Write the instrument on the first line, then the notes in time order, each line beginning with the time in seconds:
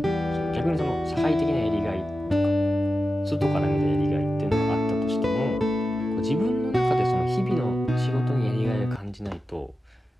steel-string acoustic guitar
0.04 E2 E3 G3 B3 G4
0.79 F#4
1.17 E3 E4
1.56 B3
2.30 G2 D4
3.41 D3 G4
3.79 D4
4.52 A2 A3 C#4 E4 A4
5.24 B4
5.61 A3 A4
6.00 E4
6.74 B2 F#4
7.51 B3
7.88 B2 D#4
8.65 B3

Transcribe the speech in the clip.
その逆にその社会的なやりがいとか外から見たやりがいっていうのがあったとしてもこう自分の中でその日々の仕事にやりがいを感じないと